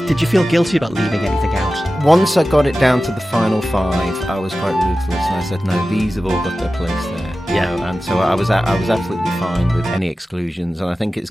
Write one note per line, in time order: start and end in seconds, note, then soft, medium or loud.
0.00 1.08 A#4 loud
0.07 0.46 A#1 loud
0.07 0.64 A#2 medium
0.07 0.22 D5 medium
0.21 0.35 E5 medium
0.36 0.65 F3 medium
0.36 0.46 A#3 medium
0.36 0.66 A#3 medium
0.36 0.66 D4 loud
0.36 0.46 F4 loud
0.36 0.66 F4 loud
0.36 0.47 D5 loud
0.36 0.49 F5 medium
0.36 0.47 A#5 loud
0.51 0.79 F5 medium
0.66 1.05 F1 medium
0.66 1.23 F2 medium
0.95 1.24 F3 medium
0.95 1.05 A#3 medium
0.95 1.24 A#3 medium
0.95 1.25 D4 medium
0.95 1.06 F4 medium
0.95 1.25 F4 loud
0.95 1.06 D5 medium
0.95 1.11 G5 medium
0.95 1.06 A#5 medium
1.12 1.26 E5 medium
1.26 1.64 C2 medium
1.26 1.83 C3 medium
1.26 3.70 A4 loud
1.26 1.41 F5 medium
1.41 1.55 E5 medium
1.56 1.84 F3 medium
1.56 1.84 G3 medium
1.56 1.65 C4 medium
1.56 1.85 C4 loud
1.56 1.65 F4 medium
1.56 1.85 G4 loud
1.56 1.65 C5 loud
1.56 1.71 F5 medium
1.56 1.66 G5 loud
1.71 1.84 G5 loud
1.85 2.24 G2 medium
1.85 2.42 G2 loud
1.85 2.00 F5 medium
2.00 2.14 E5 loud
2.14 2.43 F3 medium
2.14 2.44 G3 medium
2.14 2.24 C4 medium
2.14 2.44 C4 medium
2.14 2.24 F4 medium
2.14 2.44 G4 medium
2.14 2.24 C5 medium
2.14 2.30 D5 medium
2.14 2.25 G5 medium
2.30 2.44 C5 medium
2.44 2.83 C2 medium
2.44 3.01 C3 loud
2.44 2.58 A#4 medium
2.59 2.73 C5 loud
2.73 3.02 F3 medium
2.73 3.02 G3 medium
2.73 2.83 C4 loud
2.73 3.03 C4 loud
2.73 2.84 F4 loud
2.73 3.03 G4 loud
2.73 2.84 C5 medium
2.73 2.89 D5 medium
2.73 2.84 G5 medium
2.89 3.03 E5 medium
3.04 3.42 G2 medium
3.04 3.61 G2 loud
3.04 3.19 F5 loud
3.19 3.33 E5 loud
3.32 3.48 F3 medium
3.32 3.48 G3 loud
3.32 3.42 C4 medium
3.32 3.48 C4 medium
3.32 3.42 F4 loud
3.32 3.47 G4 loud
3.32 3.43 C5 medium
3.32 3.47 D5 medium
3.32 3.43 G5 loud
3.47 3.63 C4 soft
3.47 3.62 G4 medium
3.47 3.61 C#5 medium
3.62 4.01 C2 loud
3.62 4.19 C3 medium
3.62 5.82 G4 medium
3.62 3.77 C5 medium
3.77 3.92 D5 medium
3.91 4.07 F3 medium
3.91 4.08 G3 medium
3.91 4.02 C4 loud
3.91 4.08 C4 loud
3.91 4.02 F4 medium
3.91 4.06 G4 loud
3.91 4.02 C5 loud
3.91 4.06 E5 medium
3.91 4.02 G5 loud
4.07 4.23 C4 medium
4.07 4.21 G4 medium
4.07 4.20 F5 loud
4.20 4.78 G2 medium
4.20 4.61 G2 medium
4.20 4.36 G5 loud
4.36 4.51 C5 medium
4.51 4.66 F3 medium
4.51 4.67 G3 medium
4.51 4.61 C4 medium
4.51 4.67 C4 loud
4.51 4.61 F4 medium
4.51 4.66 G4 medium
4.51 4.62 C5 loud
4.51 4.66 F5 medium
4.51 4.62 G5 medium
4.66 4.82 C4 soft
4.66 4.81 G4 medium
4.66 4.80 A5 loud
4.81 5.20 C2 medium
4.81 5.38 C3 medium
4.81 4.96 G5 medium
4.96 5.10 G#5 medium
5.10 5.39 F3 medium
5.10 5.39 G3 medium
5.10 5.20 C4 medium
5.10 5.40 C4 loud
5.10 5.21 F4 loud
5.10 5.40 G4 medium
5.10 5.21 C5 loud
5.10 5.21 G5 medium
5.10 5.25 A5 medium
5.26 5.40 A#5 loud
5.41 5.79 G2 medium
5.41 5.97 G2 medium
5.41 5.82 C6 medium
5.70 5.98 F3 loud
5.70 5.99 G3 medium
5.70 5.79 C4 medium
5.70 5.99 C4 medium
5.70 5.80 F4 medium
5.70 6.00 G4 loud
5.70 5.80 C5 medium
5.70 5.80 G5 medium
5.99 6.38 F1 medium
5.99 6.56 F2 medium
6.29 6.57 F3 medium
6.29 6.58 A3 medium
6.29 6.39 C4 loud
6.29 6.58 C4 medium
6.29 6.39 F4 medium
6.29 6.59 F4 loud
6.29 6.39 C5 medium
6.29 6.39 A5 loud
6.44 6.58 G5 loud
6.58 6.97 C2 medium
6.58 7.15 C3 medium
6.58 6.73 F5 medium
6.74 6.88 E5 loud
6.87 7.16 F3 medium
6.87 7.17 A3 medium
6.87 6.98 C4 medium
6.87 7.17 C4 loud
6.87 6.98 F4 medium
6.87 7.17 F4 medium
6.87 6.98 C5 medium
6.87 7.03 D5 medium
6.87 6.98 A5 medium
7.04 7.16 C#5 medium
7.17 7.37 F1 medium
7.17 7.75 F2 medium
7.17 7.32 C5 medium
7.34 7.47 A#4 loud
7.47 7.73 F1 medium
7.47 7.76 F3 medium
7.47 7.76 A3 medium
7.47 7.57 C4 medium
7.47 7.77 C4 loud
7.47 7.57 F4 loud
7.47 7.77 F4 loud
7.47 7.63 A4 medium
7.47 7.57 C5 loud
7.47 7.58 A5 loud
7.63 7.77 G4 medium
7.77 8.03 G1 medium
7.77 8.34 C3 medium
7.77 7.92 A4 medium
7.93 8.06 A#4 medium
8.07 8.33 A1 medium
8.07 8.22 F3 medium
8.07 8.22 A3 medium
8.07 8.16 C4 medium
8.07 8.23 C4 medium
8.07 8.16 F4 medium
8.07 8.21 F4 loud
8.07 8.22 C5 medium
8.07 8.17 C5 medium
8.07 8.17 A5 medium
8.22 8.37 C4 medium
8.22 8.36 F4 medium
8.22 8.36 C#5 medium
8.37 8.75 A#1 loud
8.37 8.94 A#2 loud
8.37 8.52 D5 loud
8.53 8.66 C5 medium
8.66 8.94 F3 medium
8.66 8.76 A#3 loud
8.66 8.95 A#3 loud
8.66 8.95 D4 medium
8.66 8.76 F4 loud
8.66 8.96 F4 loud
8.66 8.81 A#4 medium
8.66 8.76 D5 loud
8.66 8.76 A#5 loud
8.81 8.94 A4 medium
8.95 9.34 F2 medium
8.95 9.53 F2 loud
8.95 9.10 A#4 loud
9.11 9.25 A4 medium
9.25 9.54 F3 medium
9.25 9.35 A#3 medium
9.25 9.54 A#3 medium
9.25 9.54 D4 medium
9.25 9.35 F4 medium
9.25 9.55 F4 loud
9.25 9.41 C5 medium
9.25 9.35 D5 loud
9.25 9.36 A#5 medium
9.42 9.55 E5 loud
9.55 9.74 A#1 loud
9.55 9.98 A#2 loud
9.55 9.70 D5 medium
9.69 9.84 E5 loud
9.84 9.98 G1 medium
9.84 9.98 F3 medium
9.84 9.94 A#3 loud
9.84 9.98 A#3 medium
9.84 9.98 D4 loud
9.84 9.94 F4 medium
9.84 9.98 F4 loud
9.84 9.94 D5 medium
9.84 9.98 F5 medium
9.84 9.94 A#5 loud